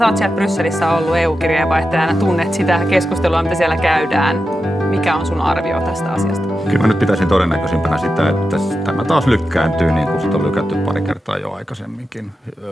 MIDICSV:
0, 0, Header, 1, 3, 480
1, 0, Start_track
1, 0, Key_signature, 1, "major"
1, 0, Tempo, 338983
1, 78, Time_signature, 12, 3, 24, 8
1, 15760, End_track
2, 0, Start_track
2, 0, Title_t, "Kora"
2, 0, Program_c, 0, 46
2, 0, Note_on_c, 0, 52, 81
2, 0, Note_on_c, 0, 62, 66
2, 0, Note_on_c, 0, 64, 66
2, 0, Note_on_c, 0, 66, 70
2, 0, Note_on_c, 0, 67, 66
2, 0, Note_on_c, 0, 69, 78
2, 0, Note_on_c, 0, 71, 62
2, 79, Note_on_c, 0, 43, 76
2, 149, Note_off_c, 0, 52, 0
2, 164, Note_off_c, 0, 66, 0
2, 322, Note_off_c, 0, 71, 0
2, 328, Note_on_c, 0, 71, 59
2, 551, Note_off_c, 0, 69, 0
2, 557, Note_on_c, 0, 69, 57
2, 804, Note_on_c, 0, 50, 77
2, 1032, Note_off_c, 0, 67, 0
2, 1037, Note_on_c, 0, 67, 69
2, 1259, Note_off_c, 0, 50, 0
2, 1276, Note_on_c, 0, 50, 73
2, 1517, Note_off_c, 0, 71, 0
2, 1522, Note_on_c, 0, 71, 69
2, 1586, Note_off_c, 0, 43, 0
2, 1586, Note_off_c, 0, 50, 0
2, 1992, Note_on_c, 0, 52, 84
2, 2181, Note_off_c, 0, 64, 0
2, 2218, Note_off_c, 0, 62, 0
2, 2237, Note_on_c, 0, 64, 69
2, 2423, Note_off_c, 0, 69, 0
2, 2479, Note_on_c, 0, 59, 72
2, 2712, Note_off_c, 0, 67, 0
2, 2717, Note_on_c, 0, 67, 61
2, 2952, Note_on_c, 0, 43, 73
2, 3025, Note_off_c, 0, 52, 0
2, 3182, Note_off_c, 0, 71, 0
2, 3188, Note_on_c, 0, 71, 61
2, 3431, Note_on_c, 0, 69, 63
2, 3687, Note_on_c, 0, 50, 80
2, 3921, Note_off_c, 0, 67, 0
2, 3927, Note_on_c, 0, 67, 66
2, 4144, Note_off_c, 0, 50, 0
2, 4161, Note_on_c, 0, 50, 71
2, 4398, Note_off_c, 0, 71, 0
2, 4404, Note_on_c, 0, 71, 64
2, 4455, Note_off_c, 0, 64, 0
2, 4464, Note_off_c, 0, 43, 0
2, 4464, Note_off_c, 0, 50, 0
2, 4885, Note_on_c, 0, 52, 79
2, 5115, Note_on_c, 0, 64, 66
2, 5118, Note_off_c, 0, 59, 0
2, 5297, Note_off_c, 0, 69, 0
2, 5360, Note_on_c, 0, 59, 73
2, 5590, Note_off_c, 0, 67, 0
2, 5595, Note_on_c, 0, 67, 58
2, 5840, Note_on_c, 0, 43, 79
2, 5903, Note_off_c, 0, 52, 0
2, 6070, Note_off_c, 0, 71, 0
2, 6076, Note_on_c, 0, 71, 60
2, 6321, Note_on_c, 0, 69, 68
2, 6560, Note_on_c, 0, 50, 73
2, 6792, Note_off_c, 0, 67, 0
2, 6798, Note_on_c, 0, 67, 68
2, 7011, Note_off_c, 0, 50, 0
2, 7028, Note_on_c, 0, 50, 70
2, 7261, Note_off_c, 0, 71, 0
2, 7266, Note_on_c, 0, 71, 69
2, 7333, Note_off_c, 0, 64, 0
2, 7343, Note_off_c, 0, 43, 0
2, 7343, Note_off_c, 0, 50, 0
2, 7740, Note_on_c, 0, 52, 77
2, 7981, Note_on_c, 0, 64, 66
2, 7999, Note_off_c, 0, 59, 0
2, 8187, Note_off_c, 0, 69, 0
2, 8224, Note_on_c, 0, 59, 67
2, 8468, Note_off_c, 0, 67, 0
2, 8473, Note_on_c, 0, 67, 59
2, 8717, Note_on_c, 0, 43, 84
2, 8783, Note_off_c, 0, 52, 0
2, 8946, Note_off_c, 0, 71, 0
2, 8952, Note_on_c, 0, 71, 61
2, 9191, Note_on_c, 0, 69, 60
2, 9431, Note_on_c, 0, 50, 75
2, 9662, Note_off_c, 0, 67, 0
2, 9668, Note_on_c, 0, 67, 65
2, 9896, Note_off_c, 0, 50, 0
2, 9913, Note_on_c, 0, 50, 78
2, 10153, Note_off_c, 0, 71, 0
2, 10158, Note_on_c, 0, 71, 62
2, 10199, Note_off_c, 0, 64, 0
2, 10223, Note_off_c, 0, 43, 0
2, 10223, Note_off_c, 0, 50, 0
2, 10644, Note_on_c, 0, 52, 78
2, 10862, Note_off_c, 0, 59, 0
2, 10873, Note_on_c, 0, 64, 63
2, 11057, Note_off_c, 0, 69, 0
2, 11125, Note_on_c, 0, 59, 77
2, 11359, Note_off_c, 0, 67, 0
2, 11365, Note_on_c, 0, 67, 67
2, 11597, Note_on_c, 0, 43, 76
2, 11664, Note_off_c, 0, 52, 0
2, 11834, Note_off_c, 0, 71, 0
2, 11840, Note_on_c, 0, 71, 59
2, 12087, Note_on_c, 0, 69, 66
2, 12322, Note_on_c, 0, 50, 73
2, 12564, Note_off_c, 0, 67, 0
2, 12570, Note_on_c, 0, 67, 68
2, 12794, Note_off_c, 0, 50, 0
2, 12811, Note_on_c, 0, 50, 70
2, 13043, Note_off_c, 0, 71, 0
2, 13049, Note_on_c, 0, 71, 64
2, 13091, Note_off_c, 0, 64, 0
2, 13104, Note_off_c, 0, 43, 0
2, 13104, Note_off_c, 0, 50, 0
2, 13533, Note_on_c, 0, 52, 76
2, 13764, Note_off_c, 0, 59, 0
2, 13775, Note_on_c, 0, 64, 64
2, 13953, Note_off_c, 0, 69, 0
2, 14012, Note_on_c, 0, 59, 72
2, 14247, Note_off_c, 0, 67, 0
2, 14253, Note_on_c, 0, 67, 64
2, 14484, Note_on_c, 0, 43, 78
2, 14545, Note_off_c, 0, 52, 0
2, 14716, Note_off_c, 0, 71, 0
2, 14722, Note_on_c, 0, 71, 60
2, 14961, Note_on_c, 0, 69, 59
2, 15201, Note_on_c, 0, 50, 71
2, 15667, Note_off_c, 0, 50, 0
2, 15684, Note_on_c, 0, 50, 75
2, 15760, Note_off_c, 0, 43, 0
2, 15760, Note_off_c, 0, 50, 0
2, 15760, Note_off_c, 0, 59, 0
2, 15760, Note_off_c, 0, 64, 0
2, 15760, Note_off_c, 0, 67, 0
2, 15760, Note_off_c, 0, 69, 0
2, 15760, Note_off_c, 0, 71, 0
2, 15760, End_track
3, 0, Start_track
3, 0, Title_t, "Bass clarinet"
3, 0, Program_c, 1, 71
3, 90, Note_on_c, 1, 43, 89
3, 480, Note_off_c, 1, 43, 0
3, 561, Note_on_c, 1, 55, 84
3, 757, Note_off_c, 1, 55, 0
3, 798, Note_on_c, 1, 43, 75
3, 1391, Note_off_c, 1, 43, 0
3, 1515, Note_on_c, 1, 40, 84
3, 2108, Note_off_c, 1, 40, 0
3, 2233, Note_on_c, 1, 40, 88
3, 2629, Note_off_c, 1, 40, 0
3, 2719, Note_on_c, 1, 52, 85
3, 2915, Note_off_c, 1, 52, 0
3, 2951, Note_on_c, 1, 43, 89
3, 3348, Note_off_c, 1, 43, 0
3, 3440, Note_on_c, 1, 55, 74
3, 3635, Note_off_c, 1, 55, 0
3, 3663, Note_on_c, 1, 43, 74
3, 4261, Note_off_c, 1, 43, 0
3, 4385, Note_on_c, 1, 40, 99
3, 4981, Note_off_c, 1, 40, 0
3, 5119, Note_on_c, 1, 40, 84
3, 5512, Note_off_c, 1, 40, 0
3, 5833, Note_on_c, 1, 43, 87
3, 6229, Note_off_c, 1, 43, 0
3, 6312, Note_on_c, 1, 55, 81
3, 6510, Note_off_c, 1, 55, 0
3, 6541, Note_on_c, 1, 43, 78
3, 7139, Note_off_c, 1, 43, 0
3, 7267, Note_on_c, 1, 40, 94
3, 7862, Note_off_c, 1, 40, 0
3, 7982, Note_on_c, 1, 40, 80
3, 8382, Note_off_c, 1, 40, 0
3, 8465, Note_on_c, 1, 52, 78
3, 8666, Note_off_c, 1, 52, 0
3, 8710, Note_on_c, 1, 43, 89
3, 9107, Note_off_c, 1, 43, 0
3, 9193, Note_on_c, 1, 55, 84
3, 9391, Note_off_c, 1, 55, 0
3, 9433, Note_on_c, 1, 43, 78
3, 10027, Note_off_c, 1, 43, 0
3, 10164, Note_on_c, 1, 40, 95
3, 10753, Note_off_c, 1, 40, 0
3, 10877, Note_on_c, 1, 40, 85
3, 11271, Note_off_c, 1, 40, 0
3, 11359, Note_on_c, 1, 52, 81
3, 11554, Note_off_c, 1, 52, 0
3, 11613, Note_on_c, 1, 43, 92
3, 12000, Note_off_c, 1, 43, 0
3, 12090, Note_on_c, 1, 55, 71
3, 12281, Note_off_c, 1, 55, 0
3, 12329, Note_on_c, 1, 43, 74
3, 12916, Note_off_c, 1, 43, 0
3, 13041, Note_on_c, 1, 40, 89
3, 13632, Note_off_c, 1, 40, 0
3, 13760, Note_on_c, 1, 40, 84
3, 14153, Note_off_c, 1, 40, 0
3, 14251, Note_on_c, 1, 52, 87
3, 14442, Note_off_c, 1, 52, 0
3, 14482, Note_on_c, 1, 43, 79
3, 14875, Note_off_c, 1, 43, 0
3, 15208, Note_on_c, 1, 43, 74
3, 15760, Note_off_c, 1, 43, 0
3, 15760, End_track
0, 0, End_of_file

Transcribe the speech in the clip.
Oot siellä Brysselissä ollut EU-kirjeenvaihtajana, tunnet sitä keskustelua, mitä siellä käydään. Mikä on sun arvio tästä asiasta? Kyllä mä nyt pitäisin todennäköisimpänä sitä, että tämä taas lykkääntyy niin kuin se on lykätty pari kertaa jo aikaisemminkin.